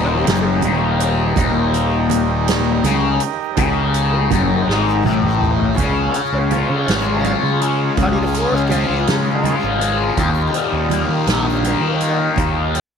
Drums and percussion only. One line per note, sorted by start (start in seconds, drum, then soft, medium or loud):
0.25 snare loud
0.25 closed hi-hat medium
0.25 low conga soft
0.61 closed hi-hat medium
0.61 high conga medium
0.61 low conga medium
1.00 closed hi-hat medium
1.36 kick loud
1.36 closed hi-hat medium
1.36 high conga medium
1.36 low conga medium
1.54 low conga soft
1.74 closed hi-hat medium
2.10 closed hi-hat medium
2.10 high conga loud
2.10 low conga medium
2.48 snare loud
2.48 closed hi-hat loud
2.84 closed hi-hat medium
2.84 high conga medium
2.84 low conga medium
3.20 closed hi-hat medium
3.57 kick loud
3.57 closed hi-hat medium
3.57 high conga medium
3.57 low conga medium
3.94 closed hi-hat medium
4.31 kick medium
4.31 closed hi-hat medium
4.31 high conga medium
4.31 low conga loud
4.50 low conga soft
4.70 snare medium
5.05 high tom medium
5.05 high conga medium
5.05 low conga medium
5.23 mid tom medium
5.23 low conga soft
5.41 mid tom medium
5.60 floor tom medium
5.77 kick medium
5.77 closed hi-hat medium
5.77 high conga medium
5.77 low conga medium
6.14 closed hi-hat medium
6.51 closed hi-hat medium
6.51 high conga medium
6.51 low conga medium
6.88 snare loud
6.88 closed hi-hat medium
7.24 closed hi-hat medium
7.24 high conga medium
7.24 low conga medium
7.62 closed hi-hat medium
7.97 kick loud
7.97 closed hi-hat medium
7.97 high conga medium
7.97 low conga medium
8.34 closed hi-hat medium
8.70 closed hi-hat medium
8.70 high conga medium
8.70 low conga medium
9.07 snare loud
9.07 closed hi-hat medium
9.07 low conga soft
9.44 closed hi-hat medium
9.44 high conga medium
9.44 low conga medium
9.81 closed hi-hat medium
10.17 kick loud
10.17 closed hi-hat medium
10.17 high conga medium
10.17 low conga medium
10.54 closed hi-hat medium
10.90 closed hi-hat medium
10.90 high conga medium
10.90 low conga medium
11.27 snare loud
11.27 closed hi-hat medium
11.63 closed hi-hat medium
11.63 high conga medium
11.63 low conga medium
12.01 closed hi-hat medium
12.36 kick loud
12.36 closed hi-hat medium
12.36 high conga medium
12.36 low conga medium
12.75 closed hi-hat medium